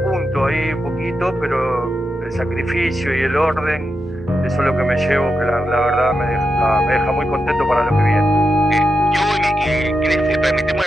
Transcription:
0, 0, Header, 1, 3, 480
1, 0, Start_track
1, 0, Tempo, 981997
1, 172, Time_signature, 4, 2, 24, 8
1, 2089, Tempo, 921659
1, 3049, Tempo, 894188
1, 4009, Tempo, 869565
1, 5622, End_track
2, 0, Start_track
2, 0, Title_t, "Flute"
2, 0, Program_c, 0, 73
2, 0, Note_on_c, 0, 72, 47
2, 172, Note_off_c, 0, 72, 0
2, 176, Note_on_c, 0, 70, 45
2, 1840, Note_off_c, 0, 70, 0
2, 2088, Note_on_c, 0, 75, 64
2, 2809, Note_on_c, 0, 78, 61
2, 2817, Note_off_c, 0, 75, 0
2, 3052, Note_on_c, 0, 80, 75
2, 3060, Note_off_c, 0, 78, 0
2, 3775, Note_on_c, 0, 82, 59
2, 3783, Note_off_c, 0, 80, 0
2, 4004, Note_off_c, 0, 82, 0
2, 4007, Note_on_c, 0, 80, 73
2, 4967, Note_on_c, 0, 75, 72
2, 4975, Note_off_c, 0, 80, 0
2, 5622, Note_off_c, 0, 75, 0
2, 5622, End_track
3, 0, Start_track
3, 0, Title_t, "Harp"
3, 0, Program_c, 1, 46
3, 0, Note_on_c, 1, 36, 40
3, 0, Note_on_c, 1, 43, 27
3, 0, Note_on_c, 1, 63, 25
3, 0, Note_on_c, 1, 65, 25
3, 0, Note_on_c, 1, 70, 28
3, 173, Note_on_c, 1, 34, 33
3, 188, Note_off_c, 1, 36, 0
3, 190, Note_off_c, 1, 43, 0
3, 193, Note_off_c, 1, 63, 0
3, 418, Note_on_c, 1, 60, 24
3, 663, Note_on_c, 1, 69, 26
3, 892, Note_off_c, 1, 65, 0
3, 898, Note_on_c, 1, 65, 24
3, 1138, Note_on_c, 1, 41, 24
3, 1376, Note_off_c, 1, 60, 0
3, 1381, Note_on_c, 1, 60, 22
3, 1602, Note_off_c, 1, 70, 0
3, 1612, Note_off_c, 1, 69, 0
3, 1618, Note_on_c, 1, 69, 27
3, 1854, Note_off_c, 1, 65, 0
3, 1860, Note_on_c, 1, 65, 24
3, 2080, Note_off_c, 1, 34, 0
3, 2089, Note_on_c, 1, 30, 44
3, 2110, Note_off_c, 1, 69, 0
3, 2111, Note_off_c, 1, 41, 0
3, 2111, Note_off_c, 1, 65, 0
3, 2112, Note_off_c, 1, 60, 0
3, 2211, Note_on_c, 1, 78, 36
3, 2325, Note_on_c, 1, 66, 33
3, 2444, Note_on_c, 1, 70, 35
3, 2563, Note_off_c, 1, 78, 0
3, 2569, Note_on_c, 1, 78, 36
3, 2683, Note_off_c, 1, 66, 0
3, 2689, Note_on_c, 1, 66, 33
3, 2811, Note_off_c, 1, 70, 0
3, 2817, Note_on_c, 1, 70, 35
3, 2927, Note_off_c, 1, 78, 0
3, 2933, Note_on_c, 1, 78, 36
3, 3047, Note_on_c, 1, 37, 35
3, 3165, Note_off_c, 1, 78, 0
3, 3171, Note_on_c, 1, 78, 37
3, 3287, Note_off_c, 1, 66, 0
3, 3293, Note_on_c, 1, 66, 34
3, 3403, Note_off_c, 1, 70, 0
3, 3410, Note_on_c, 1, 70, 35
3, 3529, Note_off_c, 1, 78, 0
3, 3535, Note_on_c, 1, 78, 38
3, 3647, Note_off_c, 1, 66, 0
3, 3653, Note_on_c, 1, 66, 36
3, 3762, Note_off_c, 1, 70, 0
3, 3769, Note_on_c, 1, 70, 35
3, 3880, Note_off_c, 1, 78, 0
3, 3887, Note_on_c, 1, 78, 36
3, 4003, Note_on_c, 1, 32, 45
3, 4028, Note_off_c, 1, 37, 0
3, 4028, Note_off_c, 1, 70, 0
3, 4030, Note_off_c, 1, 30, 0
3, 4129, Note_on_c, 1, 75, 39
3, 4241, Note_off_c, 1, 66, 0
3, 4248, Note_on_c, 1, 66, 35
3, 4364, Note_on_c, 1, 68, 35
3, 4478, Note_off_c, 1, 75, 0
3, 4484, Note_on_c, 1, 75, 38
3, 4601, Note_off_c, 1, 66, 0
3, 4608, Note_on_c, 1, 66, 37
3, 4722, Note_off_c, 1, 68, 0
3, 4729, Note_on_c, 1, 68, 37
3, 4845, Note_off_c, 1, 75, 0
3, 4852, Note_on_c, 1, 75, 36
3, 4973, Note_on_c, 1, 39, 36
3, 5085, Note_off_c, 1, 75, 0
3, 5091, Note_on_c, 1, 75, 43
3, 5201, Note_off_c, 1, 66, 0
3, 5208, Note_on_c, 1, 66, 39
3, 5316, Note_off_c, 1, 68, 0
3, 5323, Note_on_c, 1, 68, 41
3, 5436, Note_off_c, 1, 75, 0
3, 5443, Note_on_c, 1, 75, 41
3, 5554, Note_off_c, 1, 66, 0
3, 5560, Note_on_c, 1, 66, 36
3, 5622, Note_off_c, 1, 32, 0
3, 5622, Note_off_c, 1, 39, 0
3, 5622, Note_off_c, 1, 66, 0
3, 5622, Note_off_c, 1, 68, 0
3, 5622, Note_off_c, 1, 75, 0
3, 5622, Note_off_c, 1, 78, 0
3, 5622, End_track
0, 0, End_of_file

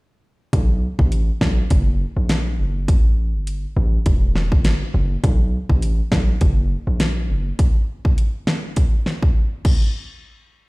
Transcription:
0, 0, Header, 1, 3, 480
1, 0, Start_track
1, 0, Tempo, 588235
1, 432, Time_signature, 4, 2, 24, 8
1, 8715, End_track
2, 0, Start_track
2, 0, Title_t, "808-style bass"
2, 0, Program_c, 0, 38
2, 433, Note_on_c, 0, 35, 107
2, 715, Note_off_c, 0, 35, 0
2, 807, Note_on_c, 0, 33, 96
2, 1068, Note_off_c, 0, 33, 0
2, 1152, Note_on_c, 0, 35, 104
2, 1334, Note_off_c, 0, 35, 0
2, 1393, Note_on_c, 0, 30, 106
2, 1675, Note_off_c, 0, 30, 0
2, 1767, Note_on_c, 0, 34, 81
2, 2112, Note_on_c, 0, 30, 97
2, 2124, Note_off_c, 0, 34, 0
2, 2352, Note_on_c, 0, 33, 104
2, 2364, Note_off_c, 0, 30, 0
2, 2727, Note_on_c, 0, 31, 92
2, 2739, Note_off_c, 0, 33, 0
2, 2988, Note_off_c, 0, 31, 0
2, 3073, Note_on_c, 0, 33, 96
2, 3254, Note_off_c, 0, 33, 0
2, 3314, Note_on_c, 0, 28, 105
2, 3686, Note_on_c, 0, 31, 97
2, 3699, Note_off_c, 0, 28, 0
2, 3948, Note_off_c, 0, 31, 0
2, 4033, Note_on_c, 0, 30, 108
2, 4214, Note_off_c, 0, 30, 0
2, 4273, Note_on_c, 0, 35, 113
2, 4556, Note_off_c, 0, 35, 0
2, 4647, Note_on_c, 0, 33, 98
2, 4908, Note_off_c, 0, 33, 0
2, 4992, Note_on_c, 0, 35, 102
2, 5174, Note_off_c, 0, 35, 0
2, 5234, Note_on_c, 0, 30, 111
2, 5516, Note_off_c, 0, 30, 0
2, 5607, Note_on_c, 0, 34, 81
2, 5952, Note_on_c, 0, 30, 99
2, 5965, Note_off_c, 0, 34, 0
2, 6134, Note_off_c, 0, 30, 0
2, 8715, End_track
3, 0, Start_track
3, 0, Title_t, "Drums"
3, 433, Note_on_c, 9, 36, 111
3, 434, Note_on_c, 9, 42, 77
3, 514, Note_off_c, 9, 36, 0
3, 515, Note_off_c, 9, 42, 0
3, 807, Note_on_c, 9, 36, 85
3, 889, Note_off_c, 9, 36, 0
3, 913, Note_on_c, 9, 42, 70
3, 994, Note_off_c, 9, 42, 0
3, 1152, Note_on_c, 9, 36, 99
3, 1152, Note_on_c, 9, 38, 117
3, 1234, Note_off_c, 9, 36, 0
3, 1234, Note_off_c, 9, 38, 0
3, 1391, Note_on_c, 9, 42, 74
3, 1393, Note_on_c, 9, 36, 93
3, 1472, Note_off_c, 9, 42, 0
3, 1475, Note_off_c, 9, 36, 0
3, 1871, Note_on_c, 9, 42, 82
3, 1873, Note_on_c, 9, 38, 119
3, 1953, Note_off_c, 9, 42, 0
3, 1955, Note_off_c, 9, 38, 0
3, 2352, Note_on_c, 9, 36, 104
3, 2353, Note_on_c, 9, 42, 78
3, 2434, Note_off_c, 9, 36, 0
3, 2435, Note_off_c, 9, 42, 0
3, 2833, Note_on_c, 9, 42, 70
3, 2914, Note_off_c, 9, 42, 0
3, 3311, Note_on_c, 9, 42, 76
3, 3314, Note_on_c, 9, 36, 92
3, 3393, Note_off_c, 9, 42, 0
3, 3395, Note_off_c, 9, 36, 0
3, 3554, Note_on_c, 9, 38, 72
3, 3635, Note_off_c, 9, 38, 0
3, 3686, Note_on_c, 9, 36, 101
3, 3768, Note_off_c, 9, 36, 0
3, 3791, Note_on_c, 9, 42, 78
3, 3793, Note_on_c, 9, 38, 120
3, 3872, Note_off_c, 9, 42, 0
3, 3874, Note_off_c, 9, 38, 0
3, 4273, Note_on_c, 9, 36, 111
3, 4273, Note_on_c, 9, 42, 75
3, 4354, Note_off_c, 9, 36, 0
3, 4355, Note_off_c, 9, 42, 0
3, 4647, Note_on_c, 9, 36, 82
3, 4729, Note_off_c, 9, 36, 0
3, 4752, Note_on_c, 9, 42, 69
3, 4834, Note_off_c, 9, 42, 0
3, 4991, Note_on_c, 9, 38, 113
3, 4992, Note_on_c, 9, 36, 98
3, 5073, Note_off_c, 9, 38, 0
3, 5074, Note_off_c, 9, 36, 0
3, 5230, Note_on_c, 9, 42, 74
3, 5233, Note_on_c, 9, 36, 95
3, 5311, Note_off_c, 9, 42, 0
3, 5315, Note_off_c, 9, 36, 0
3, 5710, Note_on_c, 9, 42, 82
3, 5712, Note_on_c, 9, 38, 117
3, 5792, Note_off_c, 9, 42, 0
3, 5794, Note_off_c, 9, 38, 0
3, 6193, Note_on_c, 9, 36, 109
3, 6193, Note_on_c, 9, 42, 79
3, 6275, Note_off_c, 9, 36, 0
3, 6275, Note_off_c, 9, 42, 0
3, 6568, Note_on_c, 9, 36, 89
3, 6650, Note_off_c, 9, 36, 0
3, 6674, Note_on_c, 9, 42, 70
3, 6755, Note_off_c, 9, 42, 0
3, 6913, Note_on_c, 9, 38, 112
3, 6994, Note_off_c, 9, 38, 0
3, 7151, Note_on_c, 9, 42, 79
3, 7154, Note_on_c, 9, 36, 90
3, 7232, Note_off_c, 9, 42, 0
3, 7236, Note_off_c, 9, 36, 0
3, 7394, Note_on_c, 9, 38, 74
3, 7476, Note_off_c, 9, 38, 0
3, 7528, Note_on_c, 9, 36, 96
3, 7609, Note_off_c, 9, 36, 0
3, 7873, Note_on_c, 9, 49, 91
3, 7874, Note_on_c, 9, 36, 107
3, 7955, Note_off_c, 9, 36, 0
3, 7955, Note_off_c, 9, 49, 0
3, 8715, End_track
0, 0, End_of_file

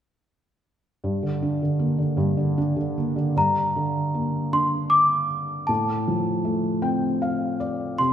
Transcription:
0, 0, Header, 1, 3, 480
1, 0, Start_track
1, 0, Key_signature, -2, "minor"
1, 0, Tempo, 773196
1, 644, Time_signature, 3, 2, 24, 8
1, 5046, End_track
2, 0, Start_track
2, 0, Title_t, "Celesta"
2, 0, Program_c, 0, 8
2, 2096, Note_on_c, 0, 82, 73
2, 2792, Note_off_c, 0, 82, 0
2, 2813, Note_on_c, 0, 84, 81
2, 2921, Note_off_c, 0, 84, 0
2, 3041, Note_on_c, 0, 86, 87
2, 3519, Note_on_c, 0, 81, 70
2, 3542, Note_off_c, 0, 86, 0
2, 4216, Note_off_c, 0, 81, 0
2, 4957, Note_on_c, 0, 84, 80
2, 5046, Note_off_c, 0, 84, 0
2, 5046, End_track
3, 0, Start_track
3, 0, Title_t, "Felt piano"
3, 0, Program_c, 1, 0
3, 643, Note_on_c, 1, 43, 53
3, 762, Note_on_c, 1, 50, 39
3, 772, Control_c, 1, 64, 127
3, 884, Note_on_c, 1, 62, 45
3, 998, Note_off_c, 1, 50, 0
3, 1007, Note_on_c, 1, 50, 41
3, 1113, Note_on_c, 1, 58, 47
3, 1221, Note_off_c, 1, 50, 0
3, 1230, Note_on_c, 1, 50, 45
3, 1338, Note_off_c, 1, 43, 0
3, 1347, Note_on_c, 1, 43, 64
3, 1463, Note_off_c, 1, 50, 0
3, 1472, Note_on_c, 1, 50, 44
3, 1590, Note_off_c, 1, 62, 0
3, 1599, Note_on_c, 1, 62, 49
3, 1706, Note_off_c, 1, 50, 0
3, 1716, Note_on_c, 1, 50, 45
3, 1839, Note_off_c, 1, 58, 0
3, 1848, Note_on_c, 1, 58, 46
3, 1952, Note_off_c, 1, 50, 0
3, 1961, Note_on_c, 1, 50, 45
3, 2057, Note_off_c, 1, 43, 0
3, 2071, Note_off_c, 1, 62, 0
3, 2081, Note_off_c, 1, 50, 0
3, 2082, Note_off_c, 1, 58, 0
3, 2088, Note_on_c, 1, 43, 57
3, 2094, Control_c, 1, 64, 0
3, 2188, Control_c, 1, 64, 127
3, 2336, Note_on_c, 1, 50, 43
3, 2573, Note_on_c, 1, 58, 45
3, 2811, Note_on_c, 1, 62, 51
3, 3271, Note_off_c, 1, 50, 0
3, 3509, Note_off_c, 1, 58, 0
3, 3510, Note_off_c, 1, 43, 0
3, 3511, Note_off_c, 1, 62, 0
3, 3531, Note_on_c, 1, 45, 55
3, 3542, Control_c, 1, 64, 0
3, 3638, Control_c, 1, 64, 127
3, 3772, Note_on_c, 1, 53, 46
3, 4002, Note_on_c, 1, 57, 45
3, 4233, Note_on_c, 1, 60, 51
3, 4235, Note_on_c, 1, 79, 61
3, 4461, Note_off_c, 1, 79, 0
3, 4481, Note_on_c, 1, 77, 59
3, 4696, Note_off_c, 1, 53, 0
3, 4703, Note_off_c, 1, 77, 0
3, 4719, Note_on_c, 1, 74, 57
3, 4930, Note_off_c, 1, 57, 0
3, 4930, Note_off_c, 1, 60, 0
3, 4933, Note_off_c, 1, 45, 0
3, 4941, Note_off_c, 1, 74, 0
3, 4962, Note_on_c, 1, 48, 60
3, 4968, Control_c, 1, 64, 0
3, 5046, Note_off_c, 1, 48, 0
3, 5046, End_track
0, 0, End_of_file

